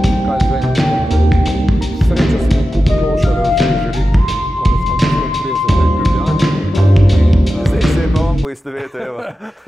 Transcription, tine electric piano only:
Already playing: A#3 C4 D#4 G4 C5
1.08 A#3 C4 D#4 G4
1.13 A#4
1.81 A#5
2.14 A#3 C#4 E4 G4 G5
2.18 C5
2.39 E5
2.52 E5
2.85 G#3 D#4 F4 G4
2.90 A#4
5.68 G3 C#4 D#4 F4
5.72 C5
6.74 G3 C#4 D#4 F4
6.78 C5
7.79 G#3 C4 D#4 E4
7.84 A#4

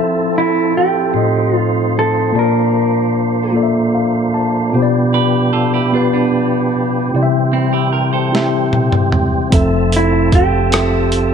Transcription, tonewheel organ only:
Already playing: F3 C4 E4 A4
1.14 A2 D#4 C5
2.35 A#3 D4
4.74 B2 B3 G4
7.15 E3 G3 C4
9.53 F3 A4 E5

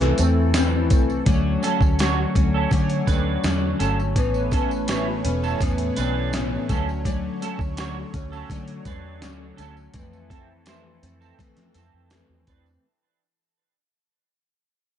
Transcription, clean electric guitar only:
1.64 C#4 A4
2.00 F#4 C#5
2.54 C#4 A4
3.07 D4 B4
3.79 C#4 A4
4.53 C#4 A4
4.89 E4 C#5
5.43 C#4 A4
5.97 D4 B4
6.70 C#4 A4
7.42 C#4 A4
7.77 F#4 C#5
8.32 C#4 A4
8.86 D4 B4
9.57 C#4 A4
10.30 C4 A4
10.66 E4 C5
11.21 C4 A4
11.75 C4 A4
12.48 D4 B4

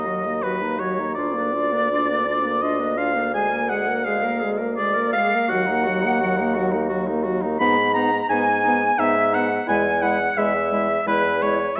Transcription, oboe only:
Already playing: D#5
0.42 B4
0.79 C#5
1.15 D5
2.62 D#5
2.98 F5
3.34 G#5
3.69 F#5
4.04 F5
4.77 D5
5.13 F5
5.49 F#5
7.60 B5
7.94 A#5
8.29 G#5
8.99 E5
9.34 F#5
9.68 G#5
10.02 F#5
10.37 E5
11.07 B4
11.42 C#5
11.76 E5

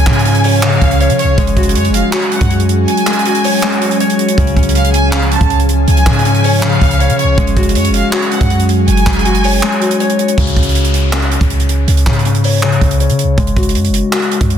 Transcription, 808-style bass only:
0.07 G#2
0.82 C#2
1.10 C#3
1.24 C#2
1.38 F#1
1.57 F#1
1.75 F#2
1.89 F#1
2.41 F#2
4.38 C#2
4.57 C#2
5.41 C#2
5.88 C#2
6.06 G#2
6.81 C#2
7.10 C#3
7.24 C#2
7.38 F#1
7.57 F#1
7.75 F#2
7.89 F#1
8.41 F#2
8.88 F#1
9.07 F#1
10.38 C#2
10.57 C#2
11.41 C#2
11.88 C#2
12.07 G#2
12.81 C#2
13.10 C#3
13.24 C#2
13.38 F#1
13.57 F#1
13.75 F#2
13.89 F#1
14.41 F#2

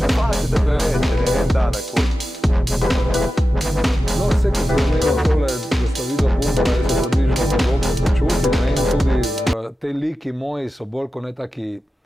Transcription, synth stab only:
0.94 B3 E4 G4 B4
1.27 B3 E4 G4 B4
2.82 B3 E4 G4 B4
3.14 B3 E4 G4 B4
4.69 B3 E4 G4 B4
5.02 B3 E4 G4 B4
6.57 B3 E4 G4 B4
6.89 B3 E4 G4 B4
8.44 B3 E4 G4 B4
8.77 B3 E4 G4 B4

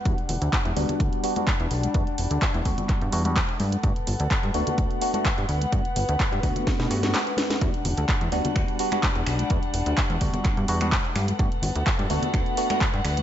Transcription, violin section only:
Already playing: F#5
0.06 G3 D4
3.60 B3 A4 F#5
5.49 B4
7.62 G3 D4 F#5
11.16 B3 A4 F#5
13.05 F#4

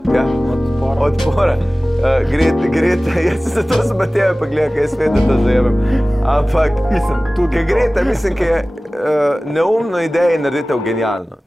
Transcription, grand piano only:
0.07 A#3 C4 D#4 G4
1.20 C5
1.83 A#4
2.41 A#3 C#4 F4 G4
3.74 C#5
4.19 C5
4.68 A#4
5.06 G#2
5.12 G#3
5.17 A#3
5.24 C4
5.30 F4
6.69 G#4
6.76 C5
6.85 F5
6.94 G#5
7.03 C6
7.14 F6
7.25 G#6

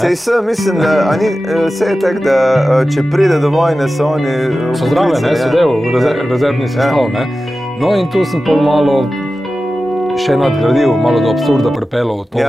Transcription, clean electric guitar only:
0.58 G3
0.91 D4
1.24 G4
1.57 B4
1.90 G4
2.22 D4
2.55 D3
2.88 D4
3.20 F#4
3.53 C5
3.86 F#4
4.18 D4
4.52 E3
4.85 D4
5.19 G4
5.52 B4
5.84 G4
6.16 D4
6.49 B2
6.82 D4
7.15 F#4
7.48 B4
7.81 F#4
8.13 D4
8.46 G3 B4
9.12 D4
9.45 B4
10.10 B4
10.43 D3 A4
10.76 F#4
11.08 C4
11.42 A4

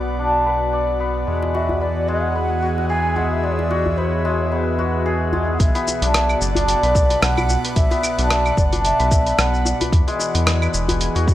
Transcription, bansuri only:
1.54 E5
1.82 D5
2.09 F#5
2.89 G#5
3.16 F#5
3.31 E5
3.43 D5
3.52 C#5
3.59 D5
3.97 C#5
4.51 B4
5.53 F#5
5.60 E5
6.41 D5
6.68 D5
7.22 F#5
7.76 E5
8.31 E5
8.58 D5
8.85 E5
9.39 F#5

